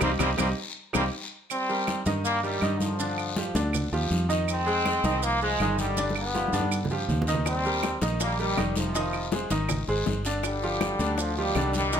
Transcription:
0.00 fingered electric bass C2, trombone section G3 A#3 C4, upright piano C4 D#4 G4, low bongo, high conga, long guiro, claves, maracas
0.19 fingered electric bass C2, trombone section G3 A#3 C4, upright piano C4 D#4 G4, low bongo, high conga, long guiro, claves, maracas
0.37 fingered electric bass C2, trombone section G3 A#3 C4, upright piano C4 D#4 G4, low bongo, high conga, long guiro, claves, maracas
0.93 fingered electric bass C2, trombone section G3 A#3 C4, upright piano C4 D#4 G4, low bongo, high conga, long guiro, claves, maracas
1.50 trombone section G3 C4, high conga, long guiro, claves, maracas
1.69 upright piano G3 G4 A#4, high conga, maracas
1.87 high conga, short guiro, claves, maracas
2.06 fingered electric bass G2, upright piano D#3 D#4 D#5, high conga, short guiro, maracas
2.25 trombone section G3 A#3, high conga, long guiro, maracas
2.43 trombone section D#3 G3, upright piano G3 G4 A#4, high conga, maracas
2.61 fingered electric bass G2, upright piano D#3 D#4 D#5, high conga, short guiro, claves, maracas
2.80 trombone section D3 F3, high conga, short guiro, maracas
2.99 upright piano D3 D4 D5, high conga, long guiro, maracas
3.18 high conga, claves, maracas
3.36 upright piano F3 F4 G4, high conga, short guiro, maracas
3.55 fingered electric bass D2, upright piano D3 D4 D5, high conga, short guiro, maracas
3.73 high conga, low conga, long guiro, claves, maracas
3.92 fingered electric bass D#2, upright piano F3 F4 G4, high conga, maracas
4.11 fingered electric bass F2, high conga, short guiro, maracas
4.29 upright piano D#3 D#4 D#5, short guiro, maracas
4.48 trombone section G#3 C4, high conga, long guiro, claves, maracas
4.66 upright piano G#3 G#4 C5, high conga, maracas
4.85 high conga, short guiro, claves, maracas
5.04 fingered electric bass C2, upright piano D#3 D#4 D#5, high conga, short guiro, maracas
5.23 trombone section F3 A#3, high conga, long guiro, maracas
5.42 trombone section F3 G#3, upright piano G#3 G#4 C5, high conga, maracas
5.60 fingered electric bass G1, upright piano D#3 D#4 D#5, high conga, short guiro, claves, maracas
5.78 trombone section D3 G3, high conga, short guiro, maracas
5.97 upright piano D3 D4 D5, high conga, long guiro, maracas
6.10 high conga
6.16 trombone section G3 B3, claves, maracas
6.34 upright piano F3 F4 G4, high conga, short guiro, maracas
6.48 high conga
6.53 fingered electric bass G2, upright piano D3 D4 D5, short guiro, maracas
6.60 high conga
6.72 long guiro, claves, maracas
6.85 low conga
6.90 upright piano F3 F4 G4, maracas
7.09 fingered electric bass D#2, low conga, short guiro, maracas
7.22 low conga
7.27 upright piano D#3 D#4 D#5, short guiro, maracas
7.34 low conga
7.45 trombone section G3 C4, high bongo, high conga, long guiro, claves, maracas
7.65 upright piano G3 G4 A#4, high bongo, high conga, maracas
7.83 high bongo, high conga, short guiro, claves, maracas
8.01 fingered electric bass A#1, upright piano D#3 D#4 D#5, high conga, short guiro, maracas
8.20 trombone section G3 A#3, high bongo, high conga, long guiro, maracas
8.39 trombone section D#3 G3, upright piano G3 G4 A#4, high bongo, high conga, maracas
8.57 fingered electric bass F1, upright piano D#3 D#4 D#5, high bongo, low bongo, high conga, short guiro, claves, maracas
8.76 trombone section C3 F3, high bongo, high conga, short guiro, maracas
8.94 upright piano D#3 D#4 D#5, high bongo, high conga, long guiro, maracas
9.13 high bongo, high conga, claves, maracas
9.32 upright piano G#3 G#4 C5, high bongo, high conga, short guiro, maracas
9.50 fingered electric bass G#1, upright piano D#3 D#4 D#5, high conga, short guiro, maracas
9.69 high bongo, high conga, low conga, long guiro, claves, maracas
9.88 fingered electric bass G#1, upright piano G#3 G#4 C5, high bongo, high conga, maracas
10.06 fingered electric bass G1, high bongo, low bongo, high conga, short guiro, maracas
10.25 upright piano D3 D4 D5, high bongo, short guiro, maracas
10.43 trombone section D3 G3, high bongo, high conga, long guiro, claves, maracas
10.62 upright piano F3 F4 G4, high bongo, high conga, maracas
10.81 high bongo, high conga, short guiro, claves, maracas
10.99 fingered electric bass D2, upright piano D3 D4 D5, high conga, short guiro, maracas
11.18 trombone section D3 F3, high bongo, high conga, long guiro, maracas
11.36 trombone section D#3 G3, upright piano F3 F4 G4, high bongo, high conga, maracas
11.55 fingered electric bass C2, upright piano D3 D4 D5, high bongo, low bongo, high conga, short guiro, claves, maracas
11.73 trombone section D#3 G3, high bongo, high conga, short guiro, maracas
11.92 upright piano D#3 D#4 D#5, high bongo, long guiro, maracas

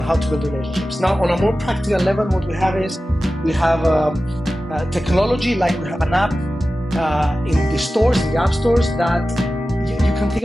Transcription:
Already playing: clean electric guitar G3 A#3 D#4
0.13 fingered electric bass C2, clean electric guitar C3 G3 A#3 D#4, kick, closed hi-hat
0.44 clean electric guitar A#3 D#4, closed hi-hat
0.48 clean electric guitar G3
0.75 clean electric guitar C3 G3 A#3, snare, clap, closed hi-hat
0.79 clean electric guitar D#4
1.06 fingered electric bass C2, clean electric guitar A#3 D#4, kick, closed hi-hat
1.11 clean electric guitar G3
1.37 fingered electric bass G1, clean electric guitar C3 G3 A#3 D#4, closed hi-hat
1.68 fingered electric bass C2, clean electric guitar G3 A#3 D#4, closed hi-hat
1.99 clean electric guitar C3 G3 A#3 D#4, snare, clap, closed hi-hat
2.29 fingered electric bass G1, clean electric guitar F3 B3 D4, kick, closed hi-hat
2.60 clean electric guitar G2 F3 B3 D4, closed hi-hat
2.92 clean electric guitar B3 D4, closed hi-hat
2.96 clean electric guitar F3
3.09 fingered electric bass G1, kick
3.22 fingered electric bass D2, clean electric guitar G2 F3 B3 D4, snare, clap, closed hi-hat
3.52 fingered electric bass B1, clean electric guitar F3 B3 D4, kick, closed hi-hat
3.82 clean electric guitar G2 F3 B3 D4, kick, closed hi-hat
4.14 fingered electric bass B1, clean electric guitar F3 B3 D4, closed hi-hat
4.45 clean electric guitar G2 F3 B3 D4, snare, clap, closed hi-hat
4.76 fingered electric bass F1, clean electric guitar F3 B3 D4, closed hi-hat
5.06 fingered electric bass G1, clean electric guitar G2 F3 B3 D4, kick, closed hi-hat
5.37 clean electric guitar F3 B3 D4, closed hi-hat
5.68 clean electric guitar G2 F3 B3 D4, snare, clap, closed hi-hat
5.99 fingered electric bass G1, clean electric guitar F3 B3 D4, kick, closed hi-hat
6.30 fingered electric bass D2, clean electric guitar G2 F3 B3 D4, closed hi-hat
6.60 fingered electric bass B1, clean electric guitar B3 D4, kick, closed hi-hat
6.64 clean electric guitar F3
6.91 clean electric guitar G2 F3 B3, snare, clap, closed hi-hat
6.95 clean electric guitar D4
7.10 fingered electric bass D#2
7.22 fingered electric bass B1, clean electric guitar B3 D4, kick, closed hi-hat
7.26 clean electric guitar F3
7.52 fingered electric bass C2, clean electric guitar C3 A#3 D#4 G4, kick, closed hi-hat, crash
7.83 clean electric guitar A#3 D#4 G4, closed hi-hat
8.01 fingered electric bass C2, kick
8.14 fingered electric bass G1, clean electric guitar C3 A#3 D#4 G4, snare, clap, closed hi-hat
8.45 fingered electric bass G1, clean electric guitar A#3 D#4 G4, kick, closed hi-hat
8.75 clean electric guitar C3 A#3 D#4 G4, kick, closed hi-hat
9.07 fingered electric bass A#1, clean electric guitar A#3 D#4 G4, closed hi-hat
9.37 clean electric guitar C3 A#3 D#4 G4, snare, clap, closed hi-hat
9.68 fingered electric bass A#1, clean electric guitar A#3 D#4 G4, closed hi-hat
9.98 fingered electric bass C2, clean electric guitar C3 A#3 D#4 G4, kick, closed hi-hat
10.29 clean electric guitar A#3 D#4 G4, closed hi-hat

